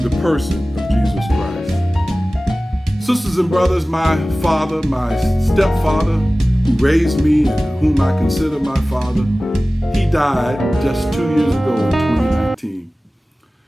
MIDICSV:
0, 0, Header, 1, 7, 480
1, 0, Start_track
1, 0, Key_signature, -6, "minor"
1, 0, Tempo, 393185
1, 143, Time_signature, 3, 2, 24, 8
1, 15315, End_track
2, 0, Start_track
2, 0, Title_t, "Grand piano"
2, 0, Program_c, 0, 0
2, 0, Note_on_c, 0, 75, 90
2, 141, Note_on_c, 0, 51, 72
2, 144, Note_on_c, 0, 56, 62
2, 147, Note_on_c, 0, 61, 59
2, 157, Note_on_c, 0, 65, 75
2, 418, Note_off_c, 0, 75, 0
2, 945, Note_on_c, 0, 76, 108
2, 1104, Note_off_c, 0, 76, 0
2, 1131, Note_on_c, 0, 77, 99
2, 1415, Note_off_c, 0, 77, 0
2, 1431, Note_on_c, 0, 79, 104
2, 1477, Note_off_c, 0, 51, 0
2, 1478, Note_off_c, 0, 56, 0
2, 1479, Note_off_c, 0, 61, 0
2, 1484, Note_off_c, 0, 65, 0
2, 1586, Note_on_c, 0, 51, 70
2, 1587, Note_off_c, 0, 79, 0
2, 1589, Note_on_c, 0, 56, 53
2, 1595, Note_on_c, 0, 61, 51
2, 1595, Note_on_c, 0, 66, 71
2, 1602, Note_on_c, 0, 80, 108
2, 1889, Note_off_c, 0, 80, 0
2, 1908, Note_on_c, 0, 73, 74
2, 2065, Note_off_c, 0, 73, 0
2, 2094, Note_on_c, 0, 77, 85
2, 2376, Note_off_c, 0, 77, 0
2, 2385, Note_on_c, 0, 82, 122
2, 2544, Note_off_c, 0, 82, 0
2, 2576, Note_on_c, 0, 80, 86
2, 2856, Note_off_c, 0, 80, 0
2, 2873, Note_on_c, 0, 77, 99
2, 2919, Note_off_c, 0, 51, 0
2, 2920, Note_off_c, 0, 56, 0
2, 2923, Note_off_c, 0, 61, 0
2, 2924, Note_off_c, 0, 66, 0
2, 3028, Note_off_c, 0, 77, 0
2, 3050, Note_on_c, 0, 78, 92
2, 4281, Note_on_c, 0, 54, 73
2, 4285, Note_on_c, 0, 59, 71
2, 4292, Note_on_c, 0, 65, 66
2, 4300, Note_on_c, 0, 70, 83
2, 4339, Note_off_c, 0, 78, 0
2, 4439, Note_off_c, 0, 54, 0
2, 4441, Note_off_c, 0, 59, 0
2, 4445, Note_off_c, 0, 65, 0
2, 4449, Note_off_c, 0, 70, 0
2, 4934, Note_on_c, 0, 51, 70
2, 4945, Note_on_c, 0, 56, 62
2, 4951, Note_on_c, 0, 61, 69
2, 4962, Note_on_c, 0, 66, 80
2, 5663, Note_off_c, 0, 51, 0
2, 5668, Note_off_c, 0, 56, 0
2, 5671, Note_off_c, 0, 61, 0
2, 5676, Note_off_c, 0, 66, 0
2, 6233, Note_on_c, 0, 78, 102
2, 6235, Note_on_c, 0, 66, 75
2, 6235, Note_on_c, 0, 73, 72
2, 6237, Note_on_c, 0, 75, 76
2, 6689, Note_on_c, 0, 53, 73
2, 6691, Note_on_c, 0, 58, 68
2, 6702, Note_on_c, 0, 63, 65
2, 6708, Note_on_c, 0, 68, 88
2, 6827, Note_off_c, 0, 78, 0
2, 6828, Note_off_c, 0, 66, 0
2, 6829, Note_off_c, 0, 73, 0
2, 6830, Note_off_c, 0, 75, 0
2, 6886, Note_on_c, 0, 82, 107
2, 6896, Note_on_c, 0, 77, 82
2, 6897, Note_on_c, 0, 78, 89
2, 6898, Note_on_c, 0, 70, 83
2, 7137, Note_off_c, 0, 53, 0
2, 7138, Note_off_c, 0, 58, 0
2, 7143, Note_off_c, 0, 63, 0
2, 7146, Note_off_c, 0, 68, 0
2, 7157, Note_on_c, 0, 51, 70
2, 7165, Note_on_c, 0, 56, 62
2, 7168, Note_on_c, 0, 61, 64
2, 7173, Note_on_c, 0, 68, 83
2, 7317, Note_off_c, 0, 51, 0
2, 7321, Note_off_c, 0, 56, 0
2, 7322, Note_off_c, 0, 61, 0
2, 7325, Note_off_c, 0, 68, 0
2, 7611, Note_off_c, 0, 82, 0
2, 7616, Note_off_c, 0, 77, 0
2, 7616, Note_off_c, 0, 78, 0
2, 7617, Note_off_c, 0, 70, 0
2, 8602, Note_on_c, 0, 51, 83
2, 8607, Note_on_c, 0, 56, 72
2, 8611, Note_on_c, 0, 61, 69
2, 8616, Note_on_c, 0, 66, 84
2, 8759, Note_off_c, 0, 51, 0
2, 8761, Note_off_c, 0, 56, 0
2, 8764, Note_off_c, 0, 61, 0
2, 8766, Note_off_c, 0, 66, 0
2, 9115, Note_on_c, 0, 78, 88
2, 9121, Note_on_c, 0, 66, 66
2, 9127, Note_on_c, 0, 75, 71
2, 9130, Note_on_c, 0, 73, 69
2, 9708, Note_off_c, 0, 78, 0
2, 9711, Note_off_c, 0, 66, 0
2, 9714, Note_off_c, 0, 75, 0
2, 9715, Note_off_c, 0, 73, 0
2, 9776, Note_on_c, 0, 75, 93
2, 9778, Note_on_c, 0, 82, 100
2, 9784, Note_on_c, 0, 78, 78
2, 9785, Note_on_c, 0, 70, 74
2, 10035, Note_on_c, 0, 51, 71
2, 10040, Note_on_c, 0, 56, 62
2, 10052, Note_on_c, 0, 61, 74
2, 10052, Note_on_c, 0, 66, 80
2, 10195, Note_off_c, 0, 51, 0
2, 10197, Note_off_c, 0, 56, 0
2, 10203, Note_off_c, 0, 61, 0
2, 10203, Note_off_c, 0, 66, 0
2, 10495, Note_off_c, 0, 75, 0
2, 10496, Note_off_c, 0, 82, 0
2, 10499, Note_off_c, 0, 70, 0
2, 10499, Note_off_c, 0, 78, 0
2, 11476, Note_on_c, 0, 55, 73
2, 11490, Note_on_c, 0, 60, 71
2, 11495, Note_on_c, 0, 65, 70
2, 11501, Note_on_c, 0, 69, 81
2, 11635, Note_off_c, 0, 55, 0
2, 11642, Note_off_c, 0, 60, 0
2, 11645, Note_off_c, 0, 65, 0
2, 11648, Note_off_c, 0, 69, 0
2, 11989, Note_on_c, 0, 77, 80
2, 11992, Note_on_c, 0, 69, 58
2, 11995, Note_on_c, 0, 65, 61
2, 11997, Note_on_c, 0, 72, 57
2, 12585, Note_off_c, 0, 77, 0
2, 12586, Note_off_c, 0, 69, 0
2, 12588, Note_off_c, 0, 65, 0
2, 12589, Note_off_c, 0, 72, 0
2, 12648, Note_on_c, 0, 81, 99
2, 12650, Note_on_c, 0, 77, 83
2, 12652, Note_on_c, 0, 69, 72
2, 12657, Note_on_c, 0, 75, 86
2, 12911, Note_on_c, 0, 67, 82
2, 12913, Note_on_c, 0, 60, 82
2, 12926, Note_on_c, 0, 65, 77
2, 12932, Note_on_c, 0, 70, 94
2, 13000, Note_off_c, 0, 81, 0
2, 13001, Note_off_c, 0, 77, 0
2, 13003, Note_off_c, 0, 69, 0
2, 13005, Note_off_c, 0, 75, 0
2, 13537, Note_off_c, 0, 67, 0
2, 13538, Note_off_c, 0, 60, 0
2, 13544, Note_off_c, 0, 65, 0
2, 13547, Note_off_c, 0, 70, 0
2, 14357, Note_on_c, 0, 53, 55
2, 14364, Note_on_c, 0, 58, 55
2, 14370, Note_on_c, 0, 63, 59
2, 14378, Note_on_c, 0, 67, 71
2, 14982, Note_off_c, 0, 53, 0
2, 14986, Note_off_c, 0, 58, 0
2, 14989, Note_off_c, 0, 63, 0
2, 14993, Note_off_c, 0, 67, 0
2, 15315, End_track
3, 0, Start_track
3, 0, Title_t, "Tenor saxophone"
3, 0, Program_c, 1, 66
3, 12934, Note_on_c, 1, 55, 77
3, 13109, Note_on_c, 1, 56, 78
3, 13127, Note_off_c, 1, 55, 0
3, 13596, Note_on_c, 1, 58, 80
3, 13614, Note_off_c, 1, 56, 0
3, 14075, Note_on_c, 1, 60, 89
3, 14094, Note_off_c, 1, 58, 0
3, 14549, Note_off_c, 1, 60, 0
3, 14564, Note_on_c, 1, 63, 107
3, 14879, Note_on_c, 1, 60, 89
3, 14897, Note_off_c, 1, 63, 0
3, 15315, Note_off_c, 1, 60, 0
3, 15315, End_track
4, 0, Start_track
4, 0, Title_t, "Bass clarinet"
4, 0, Program_c, 2, 71
4, 12930, Note_on_c, 2, 39, 78
4, 13093, Note_on_c, 2, 41, 73
4, 13111, Note_off_c, 2, 39, 0
4, 13584, Note_on_c, 2, 43, 87
4, 13603, Note_off_c, 2, 41, 0
4, 14058, Note_on_c, 2, 44, 75
4, 14076, Note_off_c, 2, 43, 0
4, 14533, Note_off_c, 2, 44, 0
4, 14541, Note_on_c, 2, 48, 86
4, 14841, Note_on_c, 2, 44, 76
4, 14859, Note_off_c, 2, 48, 0
4, 15315, Note_off_c, 2, 44, 0
4, 15315, End_track
5, 0, Start_track
5, 0, Title_t, "Upright bass"
5, 0, Program_c, 3, 32
5, 0, Note_on_c, 3, 36, 96
5, 124, Note_off_c, 3, 36, 0
5, 136, Note_on_c, 3, 39, 78
5, 604, Note_off_c, 3, 39, 0
5, 609, Note_on_c, 3, 37, 89
5, 1080, Note_off_c, 3, 37, 0
5, 1093, Note_on_c, 3, 36, 86
5, 1383, Note_off_c, 3, 36, 0
5, 1581, Note_on_c, 3, 39, 85
5, 2046, Note_off_c, 3, 39, 0
5, 2053, Note_on_c, 3, 41, 91
5, 2522, Note_off_c, 3, 41, 0
5, 2542, Note_on_c, 3, 42, 82
5, 2827, Note_off_c, 3, 42, 0
5, 3011, Note_on_c, 3, 46, 81
5, 3301, Note_off_c, 3, 46, 0
5, 3499, Note_on_c, 3, 44, 83
5, 3965, Note_off_c, 3, 44, 0
5, 3980, Note_on_c, 3, 42, 82
5, 4445, Note_off_c, 3, 42, 0
5, 4459, Note_on_c, 3, 39, 81
5, 4925, Note_off_c, 3, 39, 0
5, 4942, Note_on_c, 3, 41, 88
5, 5406, Note_off_c, 3, 41, 0
5, 5415, Note_on_c, 3, 37, 91
5, 5882, Note_off_c, 3, 37, 0
5, 5899, Note_on_c, 3, 34, 90
5, 6364, Note_off_c, 3, 34, 0
5, 6381, Note_on_c, 3, 29, 101
5, 6845, Note_off_c, 3, 29, 0
5, 6850, Note_on_c, 3, 30, 82
5, 7320, Note_off_c, 3, 30, 0
5, 7342, Note_on_c, 3, 32, 86
5, 7806, Note_off_c, 3, 32, 0
5, 7811, Note_on_c, 3, 35, 93
5, 8280, Note_off_c, 3, 35, 0
5, 8296, Note_on_c, 3, 37, 88
5, 8762, Note_off_c, 3, 37, 0
5, 8772, Note_on_c, 3, 39, 90
5, 8926, Note_off_c, 3, 39, 0
5, 8926, Note_on_c, 3, 35, 61
5, 9083, Note_off_c, 3, 35, 0
5, 9090, Note_on_c, 3, 32, 72
5, 9242, Note_off_c, 3, 32, 0
5, 9252, Note_on_c, 3, 41, 98
5, 9720, Note_off_c, 3, 41, 0
5, 9729, Note_on_c, 3, 42, 84
5, 10198, Note_off_c, 3, 42, 0
5, 10213, Note_on_c, 3, 39, 78
5, 10501, Note_off_c, 3, 39, 0
5, 10688, Note_on_c, 3, 37, 106
5, 11157, Note_off_c, 3, 37, 0
5, 11172, Note_on_c, 3, 32, 102
5, 11460, Note_off_c, 3, 32, 0
5, 11647, Note_on_c, 3, 29, 83
5, 12117, Note_off_c, 3, 29, 0
5, 12133, Note_on_c, 3, 31, 86
5, 12421, Note_off_c, 3, 31, 0
5, 12616, Note_on_c, 3, 33, 86
5, 13083, Note_off_c, 3, 33, 0
5, 13097, Note_on_c, 3, 34, 74
5, 13561, Note_off_c, 3, 34, 0
5, 13568, Note_on_c, 3, 41, 80
5, 14031, Note_off_c, 3, 41, 0
5, 14038, Note_on_c, 3, 43, 84
5, 14515, Note_off_c, 3, 43, 0
5, 14530, Note_on_c, 3, 41, 78
5, 15002, Note_off_c, 3, 41, 0
5, 15011, Note_on_c, 3, 39, 86
5, 15174, Note_on_c, 3, 34, 59
5, 15192, Note_off_c, 3, 39, 0
5, 15315, Note_off_c, 3, 34, 0
5, 15315, End_track
6, 0, Start_track
6, 0, Title_t, "Muted upright bass strokes"
6, 1404, Note_on_c, 9, 29, 47
6, 1526, Note_off_c, 9, 29, 0
6, 2845, Note_on_c, 9, 29, 47
6, 2967, Note_off_c, 9, 29, 0
6, 3326, Note_on_c, 9, 29, 47
6, 3448, Note_off_c, 9, 29, 0
6, 10516, Note_on_c, 9, 29, 47
6, 10638, Note_off_c, 9, 29, 0
6, 11483, Note_on_c, 9, 29, 47
6, 11606, Note_off_c, 9, 29, 0
6, 12441, Note_on_c, 9, 29, 41
6, 12563, Note_off_c, 9, 29, 0
6, 15315, End_track
7, 0, Start_track
7, 0, Title_t, "Drums"
7, 142, Note_on_c, 9, 51, 66
7, 147, Note_on_c, 9, 38, 44
7, 265, Note_off_c, 9, 51, 0
7, 269, Note_off_c, 9, 38, 0
7, 451, Note_on_c, 9, 36, 58
7, 573, Note_off_c, 9, 36, 0
7, 621, Note_on_c, 9, 44, 61
7, 621, Note_on_c, 9, 51, 85
7, 743, Note_off_c, 9, 44, 0
7, 743, Note_off_c, 9, 51, 0
7, 929, Note_on_c, 9, 38, 50
7, 1051, Note_off_c, 9, 38, 0
7, 1110, Note_on_c, 9, 48, 60
7, 1232, Note_off_c, 9, 48, 0
7, 1267, Note_on_c, 9, 38, 69
7, 1389, Note_off_c, 9, 38, 0
7, 1425, Note_on_c, 9, 43, 95
7, 1547, Note_off_c, 9, 43, 0
7, 1584, Note_on_c, 9, 36, 86
7, 1587, Note_on_c, 9, 49, 93
7, 1706, Note_off_c, 9, 36, 0
7, 1709, Note_off_c, 9, 49, 0
7, 2059, Note_on_c, 9, 44, 59
7, 2059, Note_on_c, 9, 51, 76
7, 2064, Note_on_c, 9, 38, 41
7, 2181, Note_off_c, 9, 44, 0
7, 2181, Note_off_c, 9, 51, 0
7, 2186, Note_off_c, 9, 38, 0
7, 2362, Note_on_c, 9, 51, 43
7, 2367, Note_on_c, 9, 36, 51
7, 2484, Note_off_c, 9, 51, 0
7, 2489, Note_off_c, 9, 36, 0
7, 2532, Note_on_c, 9, 44, 70
7, 2532, Note_on_c, 9, 51, 73
7, 2537, Note_on_c, 9, 38, 38
7, 2654, Note_off_c, 9, 44, 0
7, 2654, Note_off_c, 9, 51, 0
7, 2659, Note_off_c, 9, 38, 0
7, 2839, Note_on_c, 9, 51, 47
7, 2847, Note_on_c, 9, 36, 54
7, 2961, Note_off_c, 9, 51, 0
7, 2969, Note_off_c, 9, 36, 0
7, 3016, Note_on_c, 9, 51, 66
7, 3021, Note_on_c, 9, 38, 45
7, 3138, Note_off_c, 9, 51, 0
7, 3143, Note_off_c, 9, 38, 0
7, 3328, Note_on_c, 9, 36, 59
7, 3450, Note_off_c, 9, 36, 0
7, 3496, Note_on_c, 9, 44, 63
7, 3496, Note_on_c, 9, 51, 80
7, 3618, Note_off_c, 9, 44, 0
7, 3618, Note_off_c, 9, 51, 0
7, 3660, Note_on_c, 9, 38, 33
7, 3782, Note_off_c, 9, 38, 0
7, 3824, Note_on_c, 9, 38, 40
7, 3946, Note_off_c, 9, 38, 0
7, 3977, Note_on_c, 9, 51, 67
7, 4099, Note_off_c, 9, 51, 0
7, 4293, Note_on_c, 9, 38, 35
7, 4415, Note_off_c, 9, 38, 0
7, 4457, Note_on_c, 9, 51, 77
7, 4579, Note_off_c, 9, 51, 0
7, 4939, Note_on_c, 9, 44, 72
7, 4939, Note_on_c, 9, 51, 77
7, 5062, Note_off_c, 9, 44, 0
7, 5062, Note_off_c, 9, 51, 0
7, 5247, Note_on_c, 9, 36, 56
7, 5369, Note_off_c, 9, 36, 0
7, 5416, Note_on_c, 9, 44, 53
7, 5416, Note_on_c, 9, 51, 88
7, 5538, Note_off_c, 9, 44, 0
7, 5538, Note_off_c, 9, 51, 0
7, 5727, Note_on_c, 9, 51, 47
7, 5849, Note_off_c, 9, 51, 0
7, 5893, Note_on_c, 9, 51, 77
7, 6015, Note_off_c, 9, 51, 0
7, 6205, Note_on_c, 9, 38, 36
7, 6327, Note_off_c, 9, 38, 0
7, 6371, Note_on_c, 9, 51, 72
7, 6493, Note_off_c, 9, 51, 0
7, 6683, Note_on_c, 9, 36, 63
7, 6805, Note_off_c, 9, 36, 0
7, 6847, Note_on_c, 9, 44, 69
7, 6847, Note_on_c, 9, 51, 72
7, 6969, Note_off_c, 9, 44, 0
7, 6969, Note_off_c, 9, 51, 0
7, 7015, Note_on_c, 9, 38, 36
7, 7137, Note_off_c, 9, 38, 0
7, 7154, Note_on_c, 9, 51, 47
7, 7169, Note_on_c, 9, 38, 49
7, 7276, Note_off_c, 9, 51, 0
7, 7291, Note_off_c, 9, 38, 0
7, 7326, Note_on_c, 9, 51, 78
7, 7448, Note_off_c, 9, 51, 0
7, 7640, Note_on_c, 9, 36, 53
7, 7762, Note_off_c, 9, 36, 0
7, 7811, Note_on_c, 9, 44, 68
7, 7811, Note_on_c, 9, 51, 81
7, 7933, Note_off_c, 9, 44, 0
7, 7933, Note_off_c, 9, 51, 0
7, 8116, Note_on_c, 9, 51, 43
7, 8121, Note_on_c, 9, 38, 59
7, 8238, Note_off_c, 9, 51, 0
7, 8243, Note_off_c, 9, 38, 0
7, 8286, Note_on_c, 9, 44, 63
7, 8286, Note_on_c, 9, 51, 77
7, 8408, Note_off_c, 9, 44, 0
7, 8408, Note_off_c, 9, 51, 0
7, 8769, Note_on_c, 9, 51, 74
7, 8891, Note_off_c, 9, 51, 0
7, 9077, Note_on_c, 9, 38, 67
7, 9200, Note_off_c, 9, 38, 0
7, 9249, Note_on_c, 9, 44, 68
7, 9249, Note_on_c, 9, 51, 76
7, 9254, Note_on_c, 9, 38, 42
7, 9371, Note_off_c, 9, 44, 0
7, 9371, Note_off_c, 9, 51, 0
7, 9376, Note_off_c, 9, 38, 0
7, 9561, Note_on_c, 9, 36, 55
7, 9683, Note_off_c, 9, 36, 0
7, 9724, Note_on_c, 9, 51, 73
7, 9729, Note_on_c, 9, 38, 39
7, 9846, Note_off_c, 9, 51, 0
7, 9851, Note_off_c, 9, 38, 0
7, 10041, Note_on_c, 9, 36, 59
7, 10164, Note_off_c, 9, 36, 0
7, 10213, Note_on_c, 9, 51, 80
7, 10335, Note_off_c, 9, 51, 0
7, 10379, Note_on_c, 9, 38, 30
7, 10502, Note_off_c, 9, 38, 0
7, 10534, Note_on_c, 9, 38, 52
7, 10656, Note_off_c, 9, 38, 0
7, 10686, Note_on_c, 9, 44, 75
7, 10686, Note_on_c, 9, 51, 93
7, 10808, Note_off_c, 9, 44, 0
7, 10808, Note_off_c, 9, 51, 0
7, 10860, Note_on_c, 9, 38, 34
7, 10982, Note_off_c, 9, 38, 0
7, 11002, Note_on_c, 9, 51, 77
7, 11023, Note_on_c, 9, 38, 47
7, 11124, Note_off_c, 9, 51, 0
7, 11145, Note_off_c, 9, 38, 0
7, 11180, Note_on_c, 9, 44, 57
7, 11302, Note_off_c, 9, 44, 0
7, 11658, Note_on_c, 9, 51, 85
7, 11780, Note_off_c, 9, 51, 0
7, 12136, Note_on_c, 9, 44, 72
7, 12136, Note_on_c, 9, 51, 83
7, 12258, Note_off_c, 9, 44, 0
7, 12258, Note_off_c, 9, 51, 0
7, 12781, Note_on_c, 9, 43, 71
7, 12903, Note_off_c, 9, 43, 0
7, 12937, Note_on_c, 9, 43, 94
7, 13059, Note_off_c, 9, 43, 0
7, 13094, Note_on_c, 9, 38, 36
7, 13094, Note_on_c, 9, 49, 79
7, 13097, Note_on_c, 9, 36, 83
7, 13216, Note_off_c, 9, 38, 0
7, 13216, Note_off_c, 9, 49, 0
7, 13219, Note_off_c, 9, 36, 0
7, 13405, Note_on_c, 9, 36, 45
7, 13528, Note_off_c, 9, 36, 0
7, 13576, Note_on_c, 9, 44, 55
7, 13576, Note_on_c, 9, 51, 68
7, 13698, Note_off_c, 9, 44, 0
7, 13698, Note_off_c, 9, 51, 0
7, 13882, Note_on_c, 9, 51, 40
7, 13887, Note_on_c, 9, 38, 51
7, 14004, Note_off_c, 9, 51, 0
7, 14009, Note_off_c, 9, 38, 0
7, 14060, Note_on_c, 9, 44, 51
7, 14060, Note_on_c, 9, 51, 68
7, 14182, Note_off_c, 9, 44, 0
7, 14182, Note_off_c, 9, 51, 0
7, 14365, Note_on_c, 9, 51, 41
7, 14370, Note_on_c, 9, 38, 41
7, 14487, Note_off_c, 9, 51, 0
7, 14492, Note_off_c, 9, 38, 0
7, 14540, Note_on_c, 9, 51, 65
7, 14662, Note_off_c, 9, 51, 0
7, 14848, Note_on_c, 9, 36, 83
7, 14849, Note_on_c, 9, 49, 68
7, 14970, Note_off_c, 9, 36, 0
7, 14972, Note_off_c, 9, 49, 0
7, 15025, Note_on_c, 9, 44, 53
7, 15147, Note_off_c, 9, 44, 0
7, 15315, End_track
0, 0, End_of_file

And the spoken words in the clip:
the person of Jesus Christ. Sisters and brothers, my father, my stepfather, who raised me and whom I consider my father, he died just two years ago in 2019.